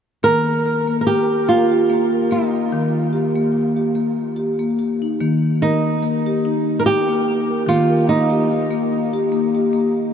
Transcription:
0.23 2.67 D#3 medium
0.23 0.65 A#3 medium
0.23 0.96 A#4 medium
0.66 0.88 A#4 soft
0.88 1.06 A#3 medium
1.01 1.06 A#4 soft
1.07 1.49 G4 medium
1.07 1.48 G4 medium
1.48 1.70 A#3 medium
1.48 2.32 F4 medium
1.72 1.90 G4 medium
1.90 2.12 A#3 medium
2.13 2.31 A#4 medium
2.31 2.72 A#3 medium
2.31 3.10 D#4 medium
2.72 5.16 D#3 medium
3.13 3.35 G4 medium
3.36 3.77 A#3 medium
3.77 3.95 G4 soft
3.95 4.37 A#3 medium
4.36 4.59 G4 medium
4.59 4.78 A#3 medium
4.79 5.01 G4 medium
5.02 5.20 D#4 soft
5.20 6.47 D#3 medium
5.20 5.61 A#3 medium
5.62 6.40 D#4 medium
5.62 6.03 A#4 medium
6.03 6.25 A#3 medium
6.26 6.44 G4 medium
6.45 6.85 D#4 medium
6.80 6.85 A#4 medium
6.86 7.70 G4 medium
6.86 7.08 G4 medium
7.09 7.49 A#3 medium
7.50 7.68 A#4 medium
7.67 8.93 D#3 medium
7.67 7.90 A#3 medium
7.67 8.08 F4 medium
7.90 8.08 A#4 medium
8.07 8.30 A#3 medium
8.07 9.69 D#4 medium
8.30 8.72 G4 medium
8.71 9.12 A#3 medium
9.13 9.32 G4 medium
9.32 9.55 A#3 medium
9.55 9.73 G4 medium
9.73 10.12 A#3 medium

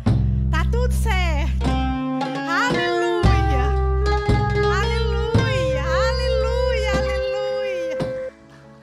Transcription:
0.06 1.88 C2 medium
0.06 riq medium
0.06 frame drum medium
0.06 darbuka dum loud
0.60 riq soft
0.60 darbuka ka soft
1.12 riq soft
1.12 darbuka ka soft
1.61 1.67 A#3 medium
1.61 2.32 C4 medium
1.61 riq soft
1.61 darbuka tek medium
1.65 2.21 C4 medium
1.65 frame drum medium
2.21 2.25 C#4 medium
2.25 2.32 C4 medium
2.31 2.72 C#4 medium
2.35 2.73 C#4 medium
2.70 3.24 F4 medium
2.70 riq medium
2.70 darbuka tek medium
2.70 frame drum medium
2.74 3.25 F4 medium
3.23 4.14 C2 medium
3.23 3.33 G4 medium
3.23 4.05 G4 medium
3.23 riq medium
3.23 darbuka dum loud
3.23 frame drum medium
3.31 3.42 G#4 medium
3.41 3.47 G4 medium
3.46 3.55 G#4 medium
3.53 3.64 G4 medium
3.63 3.73 G#4 medium
3.71 4.03 G4 medium
3.76 riq soft
4.02 4.82 G#4 medium
4.06 4.10 G#4 medium
4.12 4.16 G#4 medium
4.17 4.24 G#4 medium
4.26 5.20 C2 medium
4.26 4.33 G#4 medium
4.26 riq medium
4.26 darbuka dum medium
4.26 frame drum medium
4.34 4.38 G#4 medium
4.39 4.48 G#4 soft
4.50 4.54 G#4 medium
4.55 4.62 G#4 medium
4.63 4.71 G#4 medium
4.81 5.36 A#4 medium
4.81 5.37 A#4 medium
4.81 darbuka ka soft
5.34 7.17 C2 medium
5.34 8.29 C5 medium
5.34 riq medium
5.34 frame drum medium
5.34 darbuka dum medium
5.38 8.29 C5 medium
5.88 darbuka ka soft
6.40 riq soft
6.93 riq soft
6.93 darbuka tek medium
6.93 frame drum medium
8.00 riq soft
8.00 darbuka tek medium
8.00 frame drum medium

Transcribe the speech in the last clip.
Tá tudo certo. Aleluia. Aleluia. Aleluia. Aleluia.